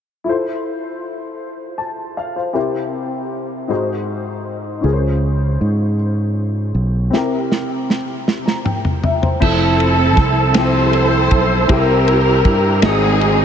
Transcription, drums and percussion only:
7.13 snare soft
7.52 snare soft
7.90 snare medium
8.28 snare medium
8.48 snare medium
8.66 mid tom medium
8.85 floor tom medium
9.04 floor tom medium
9.23 floor tom medium
9.42 kick loud
9.42 crash medium
9.80 ride bell soft
10.17 kick medium
10.17 snare soft
10.17 ride bell soft
10.54 snare loud
10.54 ride bell medium
10.93 ride bell soft
11.31 kick medium
11.31 ride bell soft
11.69 kick loud
11.69 ride bell medium
12.08 ride bell soft
12.45 kick medium
12.45 ride bell soft
12.82 snare loud
12.82 ride bell medium
13.21 ride bell soft

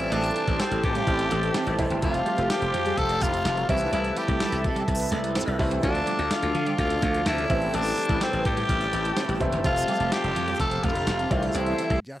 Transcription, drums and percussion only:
0.00 closed hi-hat medium
0.12 closed hi-hat medium
0.24 closed hi-hat medium
0.36 closed hi-hat medium
0.48 kick medium
0.48 closed hi-hat medium
0.60 snare loud
0.60 closed hi-hat loud
0.60 tambourine medium
0.72 closed hi-hat medium
0.83 kick loud
0.83 closed hi-hat medium
0.95 closed hi-hat medium
1.07 kick medium
1.07 closed hi-hat medium
1.19 closed hi-hat medium
1.31 closed hi-hat medium
1.43 closed hi-hat medium
1.54 snare loud
1.54 closed hi-hat medium
1.54 tambourine medium
1.67 closed hi-hat medium
1.78 kick medium
1.78 closed hi-hat medium
1.90 closed hi-hat medium
2.02 kick loud
2.02 closed hi-hat medium
2.14 closed hi-hat medium
2.26 closed hi-hat medium
2.38 closed hi-hat medium
2.50 snare loud
2.50 closed hi-hat medium
2.50 tambourine medium
2.62 closed hi-hat medium
2.74 closed hi-hat medium
2.86 closed hi-hat medium
2.98 kick medium
2.98 closed hi-hat medium
3.09 closed hi-hat medium
3.21 kick loud
3.21 closed hi-hat medium
3.34 closed hi-hat medium
3.45 snare loud
3.45 closed hi-hat medium
3.45 tambourine medium
3.57 closed hi-hat medium
3.69 kick loud
3.69 closed hi-hat medium
3.81 closed hi-hat medium
3.93 closed hi-hat medium
4.05 closed hi-hat medium
4.17 closed hi-hat medium
4.28 kick medium
4.28 closed hi-hat medium
4.40 snare loud
4.40 closed hi-hat medium
4.40 tambourine medium
4.52 closed hi-hat medium
4.64 kick loud
4.64 closed hi-hat medium
4.76 closed hi-hat medium
4.88 kick medium
4.88 closed hi-hat medium
5.00 closed hi-hat medium
5.12 closed hi-hat medium
5.24 closed hi-hat medium
5.35 snare loud
5.35 closed hi-hat medium
5.35 tambourine medium
5.48 closed hi-hat medium
5.59 kick medium
5.59 open hi-hat medium
5.71 closed hi-hat medium
5.83 kick loud
5.83 closed hi-hat medium
5.95 closed hi-hat medium
6.07 closed hi-hat medium
6.19 closed hi-hat medium
6.31 snare loud
6.31 closed hi-hat medium
6.31 tambourine medium
6.43 closed hi-hat medium
6.55 closed hi-hat medium
6.66 closed hi-hat soft
6.78 kick medium
6.78 closed hi-hat medium
6.90 closed hi-hat medium
7.02 kick loud
7.02 closed hi-hat medium
7.14 closed hi-hat medium
7.26 snare loud
7.26 closed hi-hat medium
7.26 tambourine medium
7.38 closed hi-hat soft
7.50 kick loud
7.50 closed hi-hat medium
7.62 closed hi-hat medium
7.74 closed hi-hat medium
7.85 closed hi-hat medium
7.98 closed hi-hat medium
8.09 kick medium
8.09 closed hi-hat medium
8.21 snare loud
8.21 closed hi-hat medium
8.21 tambourine medium
8.33 closed hi-hat medium
8.45 kick loud
8.45 closed hi-hat medium
8.57 closed hi-hat medium
8.69 kick loud
8.69 closed hi-hat medium
8.81 closed hi-hat medium
8.93 closed hi-hat medium
9.05 closed hi-hat medium
9.17 snare loud
9.17 closed hi-hat medium
9.17 tambourine medium
9.29 closed hi-hat medium
9.41 kick medium
9.41 closed hi-hat medium
9.52 closed hi-hat medium
9.64 kick loud
9.64 closed hi-hat medium
9.76 closed hi-hat medium
9.88 closed hi-hat medium
10.00 closed hi-hat medium
10.12 snare loud
10.12 closed hi-hat medium
10.12 tambourine medium
10.24 closed hi-hat medium
10.36 closed hi-hat medium
10.48 closed hi-hat medium
10.59 kick loud
10.59 closed hi-hat medium
10.71 closed hi-hat medium
10.83 kick loud
10.83 closed hi-hat medium
10.95 closed hi-hat medium
11.07 snare loud
11.07 closed hi-hat loud
11.07 tambourine medium
11.19 closed hi-hat soft
11.31 kick loud
11.31 closed hi-hat medium
11.43 closed hi-hat medium
11.55 closed hi-hat medium
11.66 closed hi-hat medium
11.79 closed hi-hat medium
11.90 kick medium
11.90 closed hi-hat medium

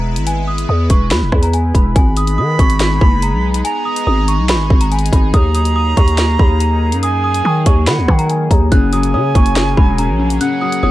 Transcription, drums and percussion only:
0.16 closed hi-hat medium
0.27 closed hi-hat medium
0.58 closed hi-hat medium
0.90 kick medium
0.90 closed hi-hat medium
1.11 snare loud
1.11 closed hi-hat medium
1.32 kick loud
1.32 cross-stick loud
1.43 closed hi-hat medium
1.53 closed hi-hat medium
1.75 kick medium
1.75 closed hi-hat medium
1.96 kick loud
1.96 closed hi-hat medium
2.17 closed hi-hat medium
2.27 closed hi-hat medium
2.59 kick loud
2.59 closed hi-hat medium
2.70 closed hi-hat medium
2.80 snare loud
2.80 closed hi-hat medium
3.01 kick loud
3.22 closed hi-hat medium
3.54 closed hi-hat medium
3.65 closed hi-hat medium
3.96 closed hi-hat medium
4.28 closed hi-hat medium
4.49 snare loud
4.49 closed hi-hat medium
4.70 kick loud
4.81 closed hi-hat medium
4.92 closed hi-hat soft
4.99 closed hi-hat medium
5.06 closed hi-hat medium
5.13 kick loud
5.13 closed hi-hat medium
5.34 kick loud
5.34 closed hi-hat medium
5.55 closed hi-hat medium
5.65 closed hi-hat medium
5.97 kick loud
5.97 closed hi-hat medium
6.08 closed hi-hat medium
6.18 snare loud
6.18 closed hi-hat medium
6.39 kick loud
6.60 closed hi-hat medium
6.92 closed hi-hat medium
7.03 closed hi-hat medium
7.34 closed hi-hat medium
7.66 kick loud
7.66 closed hi-hat medium
7.87 snare loud
7.87 closed hi-hat medium
8.08 kick loud
8.08 cross-stick loud
8.19 closed hi-hat medium
8.30 closed hi-hat medium
8.51 kick medium
8.51 closed hi-hat medium
8.72 kick loud
8.72 closed hi-hat medium
8.93 closed hi-hat loud
9.03 closed hi-hat medium
9.35 kick loud
9.35 closed hi-hat medium
9.46 closed hi-hat medium
9.56 snare loud
9.56 closed hi-hat medium
9.77 kick loud
9.98 closed hi-hat medium
10.30 closed hi-hat medium
10.41 closed hi-hat medium
10.72 closed hi-hat medium

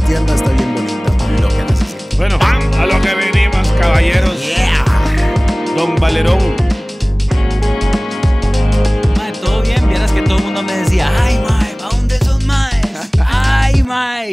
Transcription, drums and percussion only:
0.16 closed hi-hat medium
0.28 closed hi-hat medium
0.46 kick medium
0.46 closed hi-hat medium
0.58 snare loud
0.58 snare medium
0.58 closed hi-hat medium
0.77 closed hi-hat medium
0.88 closed hi-hat medium
1.07 kick medium
1.07 closed hi-hat medium
1.19 closed hi-hat medium
1.38 kick medium
1.38 closed hi-hat medium
1.50 closed hi-hat medium
1.68 kick medium
1.68 closed hi-hat soft
1.80 snare loud
1.80 snare medium
1.80 closed hi-hat medium
1.99 closed hi-hat medium
2.11 closed hi-hat medium
2.30 closed hi-hat medium
2.42 kick loud
2.42 closed hi-hat loud
2.61 closed hi-hat medium
2.73 closed hi-hat medium
2.91 closed hi-hat medium
3.03 snare loud
3.03 snare medium
3.03 closed hi-hat medium
3.22 closed hi-hat medium
3.33 kick medium
3.33 closed hi-hat medium
3.53 closed hi-hat medium
3.64 closed hi-hat medium
3.83 closed hi-hat medium
3.94 kick medium
3.94 closed hi-hat medium
4.13 kick medium
4.13 closed hi-hat medium
4.25 snare loud
4.25 snare medium
4.25 closed hi-hat medium
4.44 closed hi-hat medium
4.56 closed hi-hat medium
4.75 closed hi-hat medium
4.86 kick loud
4.86 closed hi-hat loud
5.06 closed hi-hat medium
5.18 closed hi-hat medium
5.36 kick medium
5.36 closed hi-hat medium
5.48 snare loud
5.48 snare medium
5.48 closed hi-hat medium
5.66 closed hi-hat medium
5.78 closed hi-hat medium
5.97 kick loud
5.97 closed hi-hat medium
6.09 closed hi-hat medium
6.27 kick medium
6.27 closed hi-hat medium
6.40 closed hi-hat medium
6.58 kick medium
6.58 closed hi-hat medium
6.70 snare loud
6.70 snare medium
6.70 closed hi-hat medium
6.89 closed hi-hat medium
7.00 closed hi-hat medium
7.20 closed hi-hat medium
7.31 kick loud
7.31 closed hi-hat loud
7.50 closed hi-hat soft
7.62 closed hi-hat medium
7.81 closed hi-hat medium
7.93 snare loud
7.93 snare medium
7.93 closed hi-hat medium
8.11 closed hi-hat medium
8.23 kick medium
8.23 closed hi-hat medium
8.42 closed hi-hat medium
8.54 closed hi-hat medium
8.72 closed hi-hat medium
8.85 closed hi-hat medium
9.03 kick medium
9.03 closed hi-hat medium
9.15 snare loud
9.15 snare medium
9.15 closed hi-hat medium
9.34 closed hi-hat medium
9.46 closed hi-hat medium
9.65 closed hi-hat medium
9.76 kick loud
9.76 closed hi-hat loud
9.96 closed hi-hat medium
10.08 closed hi-hat medium
10.26 kick medium
10.26 closed hi-hat medium
10.38 snare loud
10.38 closed hi-hat medium
10.56 closed hi-hat medium
10.68 closed hi-hat medium
10.87 kick loud
10.87 closed hi-hat medium
10.99 closed hi-hat medium
11.17 kick medium
11.17 closed hi-hat medium
11.30 closed hi-hat medium
11.48 kick medium
11.48 closed hi-hat medium
11.60 snare loud
11.60 snare medium
11.60 closed hi-hat medium
11.79 closed hi-hat medium
11.90 closed hi-hat medium
12.10 closed hi-hat medium
12.21 kick loud
12.21 closed hi-hat loud
12.40 closed hi-hat medium
12.52 closed hi-hat medium
12.71 closed hi-hat medium
12.83 snare loud
12.83 snare medium
12.83 closed hi-hat medium
13.01 closed hi-hat medium
13.13 kick medium
13.13 closed hi-hat medium
13.32 closed hi-hat medium
13.44 closed hi-hat loud
13.62 closed hi-hat medium
13.74 kick medium
13.74 closed hi-hat medium

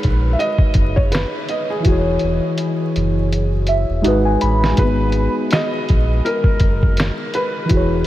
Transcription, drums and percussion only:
0.03 kick medium
0.03 closed hi-hat medium
0.40 closed hi-hat medium
0.59 kick loud
0.74 kick medium
0.74 closed hi-hat medium
0.97 kick loud
1.12 finger snap medium
1.12 snare loud
1.12 closed hi-hat medium
1.49 closed hi-hat medium
1.85 kick loud
1.85 closed hi-hat medium
2.19 closed hi-hat soft
2.58 closed hi-hat medium
2.96 closed hi-hat medium
3.32 closed hi-hat medium
3.67 closed hi-hat medium
4.04 closed hi-hat medium
4.41 closed hi-hat medium
4.64 snare medium
4.77 kick loud
4.77 closed hi-hat medium
5.12 closed hi-hat soft
5.51 finger snap medium
5.51 snare loud
5.51 closed hi-hat medium
5.89 kick loud
5.89 closed hi-hat soft
6.26 closed hi-hat medium
6.44 kick loud
6.60 kick medium
6.60 closed hi-hat medium
6.83 kick medium
6.97 finger snap medium
6.97 snare loud
6.97 closed hi-hat medium
7.34 closed hi-hat medium
7.69 kick loud
7.69 closed hi-hat medium

